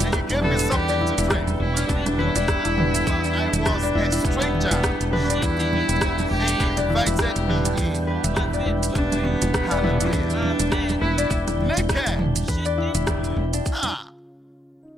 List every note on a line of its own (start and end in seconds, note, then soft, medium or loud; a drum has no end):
0.00 0.21 E1 medium
0.00 0.40 G3 medium
0.00 0.41 B3 medium
0.00 0.30 D4 medium
0.00 0.42 D4 medium
0.00 0.43 E4 medium
0.00 1.01 E4 medium
0.00 1.02 G4 medium
0.00 0.44 B4 medium
0.00 0.71 B4 loud
0.00 13.95 G5 medium
0.00 closed hi-hat medium
0.00 high bongo medium
0.00 shaker medium
0.13 kick loud
0.13 cross-stick loud
0.13 shaker medium
0.30 0.67 E1 medium
0.30 1.77 D4 medium
0.30 closed hi-hat soft
0.30 shaker soft
0.40 1.85 G3 medium
0.40 1.86 B3 medium
0.40 1.86 D4 medium
0.40 1.87 E4 medium
0.40 0.73 A4 loud
0.40 1.87 B4 medium
0.40 mid tom medium
0.59 closed hi-hat medium
0.59 shaker medium
0.72 1.11 E2 medium
0.72 1.31 G4 loud
0.72 2.18 B4 medium
0.72 kick loud
0.72 shaker medium
0.88 2.35 D5 loud
0.88 high conga soft
0.88 shaker soft
1.01 1.18 E4 medium
1.01 low conga medium
1.18 1.55 E1 loud
1.18 2.48 E4 loud
1.18 cross-stick soft
1.18 closed hi-hat medium
1.18 shaker medium
1.30 kick loud
1.30 cross-stick loud
1.30 shaker medium
1.48 low conga medium
1.48 shaker soft
1.60 1.83 E1 medium
1.60 1.91 E4 medium
1.77 3.24 D4 medium
1.77 closed hi-hat medium
1.77 shaker medium
1.87 2.29 E1 loud
1.87 2.73 G3 medium
1.87 2.74 B3 medium
1.87 2.74 D4 medium
1.87 2.21 D4 loud
1.87 2.75 E4 medium
1.87 kick loud
1.87 shaker medium
1.91 2.75 B4 medium
2.06 cross-stick soft
2.06 closed hi-hat soft
2.06 low conga loud
2.06 shaker soft
2.18 3.67 E4 loud
2.18 3.65 B4 loud
2.18 high bongo soft
2.18 high conga medium
2.35 2.57 E1 medium
2.35 3.82 D5 loud
2.35 closed hi-hat medium
2.35 high bongo soft
2.35 shaker medium
2.48 2.65 E4 loud
2.48 kick loud
2.48 cross-stick loud
2.48 shaker medium
2.65 3.02 E1 medium
2.65 3.95 E4 loud
2.65 closed hi-hat soft
2.65 shaker soft
2.76 2.90 G3 medium
2.76 2.90 B3 medium
2.76 2.90 D4 medium
2.76 2.91 E4 medium
2.76 2.91 B4 medium
2.76 mid tom medium
2.76 high conga medium
2.95 closed hi-hat medium
2.95 shaker medium
3.07 3.47 E2 medium
3.07 kick loud
3.07 shaker medium
3.24 4.70 D4 medium
3.24 shaker soft
3.53 3.90 E1 loud
3.53 closed hi-hat soft
3.53 high conga medium
3.53 shaker medium
3.66 4.24 D4 loud
3.66 5.12 B4 loud
3.66 kick loud
3.66 cross-stick loud
3.66 mid tom medium
3.66 shaker medium
3.83 5.30 D5 loud
3.83 shaker soft
3.95 4.18 E1 medium
3.95 4.12 E4 loud
4.12 5.42 E4 loud
4.12 closed hi-hat medium
4.12 shaker medium
4.23 4.64 E1 loud
4.23 5.09 G3 medium
4.23 5.09 B3 medium
4.23 5.09 B3 loud
4.23 5.10 D4 medium
4.23 5.11 E4 medium
4.23 kick loud
4.23 shaker medium
4.27 5.11 B4 medium
4.41 closed hi-hat soft
4.41 low conga medium
4.41 shaker soft
4.54 high bongo soft
4.54 high conga medium
4.71 4.92 E1 medium
4.71 6.18 D4 medium
4.71 closed hi-hat medium
4.71 high bongo medium
4.71 shaker medium
4.83 kick loud
4.83 cross-stick loud
4.83 shaker medium
5.00 5.37 E1 medium
5.00 closed hi-hat soft
5.00 shaker soft
5.11 6.56 G3 medium
5.11 6.56 B3 medium
5.11 6.57 D4 medium
5.11 5.44 D4 loud
5.11 6.57 E4 medium
5.11 6.60 B4 loud
5.11 mid tom medium
5.15 6.58 B4 medium
5.30 6.77 D5 loud
5.30 closed hi-hat medium
5.30 shaker medium
5.42 5.82 E2 medium
5.42 5.59 E4 loud
5.42 6.30 E4 loud
5.42 kick loud
5.42 shaker medium
5.60 6.89 E4 loud
5.60 high conga soft
5.60 shaker soft
5.73 low conga medium
5.89 6.26 E1 loud
5.89 cross-stick soft
5.89 closed hi-hat soft
5.89 shaker medium
6.01 kick loud
6.01 cross-stick loud
6.01 shaker medium
6.18 7.65 D4 medium
6.18 low conga medium
6.18 shaker soft
6.31 6.54 E1 medium
6.31 6.86 G4 loud
6.48 closed hi-hat medium
6.48 shaker medium
6.58 7.00 E1 loud
6.58 7.44 G3 medium
6.58 7.45 B3 medium
6.58 7.45 D4 medium
6.58 7.46 E4 medium
6.58 8.07 B4 loud
6.58 7.46 B4 medium
6.58 kick loud
6.58 shaker medium
6.77 8.53 D5 loud
6.77 cross-stick soft
6.77 closed hi-hat soft
6.77 low conga medium
6.77 shaker soft
6.89 7.06 E4 loud
6.89 high bongo soft
6.89 high conga medium
7.06 7.27 E1 medium
7.06 8.65 E4 loud
7.06 closed hi-hat soft
7.06 high bongo medium
7.06 shaker medium
7.19 kick loud
7.19 cross-stick loud
7.19 shaker medium
7.36 7.73 E1 medium
7.36 closed hi-hat soft
7.36 shaker soft
7.47 7.61 G3 medium
7.47 7.61 B3 medium
7.47 7.61 D4 medium
7.47 7.61 E4 medium
7.47 7.62 B4 medium
7.47 mid tom medium
7.47 high conga medium
7.65 9.12 D4 medium
7.65 closed hi-hat medium
7.65 shaker medium
7.78 8.17 E2 medium
7.78 kick loud
7.78 shaker medium
7.95 shaker soft
8.07 8.36 B4 medium
8.24 8.61 E1 loud
8.24 9.96 E5 medium
8.24 closed hi-hat medium
8.24 high conga medium
8.24 shaker medium
8.36 9.54 B4 medium
8.36 kick loud
8.36 cross-stick loud
8.36 mid tom medium
8.36 shaker medium
8.53 9.71 D5 medium
8.53 shaker soft
8.66 8.89 E1 medium
8.66 9.83 E4 medium
8.83 closed hi-hat medium
8.83 shaker medium
8.93 9.35 E1 medium
8.93 9.80 G3 medium
8.93 9.80 B3 medium
8.93 9.80 D4 medium
8.93 9.27 D4 loud
8.93 9.81 E4 medium
8.93 kick loud
8.93 shaker medium
8.97 9.82 B4 medium
9.12 10.59 D4 medium
9.12 closed hi-hat soft
9.12 low conga medium
9.12 shaker soft
9.24 10.09 B3 loud
9.24 high bongo soft
9.24 high conga medium
9.42 9.63 E1 loud
9.42 closed hi-hat medium
9.42 high bongo medium
9.42 shaker medium
9.54 11.01 B4 loud
9.54 kick loud
9.54 cross-stick loud
9.54 shaker medium
9.71 10.08 E1 medium
9.71 11.18 D5 loud
9.71 closed hi-hat soft
9.71 shaker soft
9.82 11.27 G3 medium
9.82 11.27 B3 medium
9.82 11.28 D4 medium
9.82 10.00 E4 loud
9.82 11.28 E4 medium
9.82 11.29 B4 medium
9.82 mid tom medium
10.01 11.30 E4 loud
10.01 closed hi-hat medium
10.01 shaker medium
10.07 10.14 E4 medium
10.13 10.53 E2 medium
10.13 11.00 D4 loud
10.13 kick loud
10.13 shaker medium
10.30 high conga soft
10.30 shaker soft
10.42 low conga medium
10.59 10.96 E1 loud
10.59 12.06 D4 medium
10.59 cross-stick soft
10.59 closed hi-hat soft
10.59 shaker medium
10.72 kick loud
10.72 cross-stick loud
10.72 shaker medium
10.89 low conga medium
10.89 shaker soft
11.01 11.25 E1 medium
11.01 11.28 E4 medium
11.01 12.48 B4 loud
11.18 12.65 D5 loud
11.18 closed hi-hat medium
11.18 shaker medium
11.31 11.70 E1 loud
11.31 11.47 E4 loud
11.31 kick loud
11.31 shaker medium
11.47 12.77 E4 loud
11.47 cross-stick soft
11.47 closed hi-hat soft
11.47 low conga medium
11.47 shaker soft
11.60 high bongo soft
11.60 high conga medium
11.77 11.98 E1 medium
11.77 closed hi-hat medium
11.77 high bongo medium
11.77 shaker medium
11.89 kick loud
11.89 cross-stick medium
11.89 shaker medium
12.06 12.43 E1 medium
12.06 13.53 D4 medium
12.06 closed hi-hat soft
12.06 shaker soft
12.19 mid tom medium
12.19 high conga medium
12.36 closed hi-hat medium
12.36 shaker medium
12.48 12.88 E2 medium
12.48 13.95 B4 loud
12.48 kick loud
12.48 shaker medium
12.65 13.95 D5 loud
12.65 shaker soft
12.78 12.94 E4 loud
12.95 13.32 E1 loud
12.95 13.95 E4 loud
12.95 closed hi-hat soft
12.95 high conga medium
12.95 shaker medium
13.07 kick loud
13.07 cross-stick loud
13.07 mid tom medium
13.07 shaker medium
13.24 shaker soft
13.36 13.60 E1 medium
13.53 13.95 D4 medium
13.53 closed hi-hat medium
13.53 shaker medium
13.66 kick medium
13.66 shaker medium
13.83 closed hi-hat soft
13.83 low conga medium
13.83 shaker soft